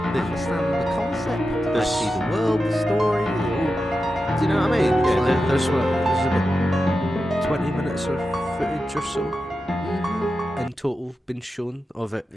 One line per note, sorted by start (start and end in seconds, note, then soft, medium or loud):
0.04 1.10 A#1 medium
0.18 0.40 F2 medium
0.31 0.54 C#4 medium
0.46 0.68 A#4 medium
0.59 0.81 C#5 medium
0.73 0.94 F5 medium
0.87 1.08 A#5 loud
1.00 1.13 F5 medium
1.12 2.16 A#1 medium
1.26 1.48 A#2 medium
1.39 1.61 D#4 medium
1.53 1.74 A#4 medium
1.66 1.87 D#5 medium
1.80 2.01 F#5 medium
1.93 2.14 A#5 loud
2.07 2.20 F#5 medium
2.20 3.23 A1 medium
2.34 2.55 A2 medium
2.47 2.68 D#4 medium
2.60 2.81 C5 medium
2.73 2.94 D#5 medium
2.87 3.08 F5 medium
3.00 3.21 C6 loud
3.12 3.26 F5 medium
3.26 4.25 A#1 medium
3.39 3.60 F2 medium
3.53 3.73 C#4 medium
3.65 3.86 A#4 medium
3.77 3.98 C#5 medium
3.92 4.11 F5 medium
4.03 4.23 A#5 loud
4.16 4.28 F5 medium
4.28 5.26 D#1 medium
4.28 5.26 D#2 medium
4.41 4.61 D#3 medium
4.54 4.74 C4 medium
4.66 4.86 C5 medium
4.79 4.99 F#4 medium
4.91 5.12 F#5 medium
5.04 5.24 C6 loud
5.17 5.29 F#5 medium
5.28 6.28 F1 medium
5.28 6.29 F2 loud
5.43 5.63 C3 medium
5.56 5.76 C4 medium
5.68 5.88 A4 medium
5.81 6.01 C5 medium
5.93 6.14 F5 medium
6.06 6.27 A5 loud
6.18 6.31 F5 medium
6.31 6.84 F#1 medium
6.31 6.85 F#2 medium
6.45 6.67 C#3 medium
6.59 6.81 A#3 medium
6.73 6.86 C#5 medium
6.87 7.43 F2 medium
7.01 7.24 C3 medium
7.16 7.38 A3 medium
7.31 7.45 D#5 medium
7.44 8.56 A#1 medium
7.59 7.82 F2 medium
7.74 7.97 A#3 medium
7.90 8.12 C#5 medium
8.05 8.27 A#4 medium
8.19 8.41 F5 medium
8.34 8.55 C#6 medium
8.47 8.60 F5 medium
8.61 9.65 C#2 medium
8.61 8.89 F5 medium
8.79 9.07 G#4 medium
8.97 9.25 C#6 medium
9.15 9.36 G#3 medium
9.15 9.43 G#4 medium
9.33 9.61 C#6 medium
9.50 9.67 F5 medium
9.68 10.68 F2 medium
9.68 9.96 F5 medium
9.87 10.15 G#4 medium
10.04 10.32 C#6 medium
10.21 10.42 G#3 medium
10.21 10.50 G#4 medium
10.39 10.68 C#6 medium
10.57 10.68 F5 medium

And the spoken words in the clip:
I understand the concept. I see the world, the story. It all. Do you know what I mean? It's yeah, like, there's what there's about twenty minutes of footage or so mm-hmm. in total been shown of it.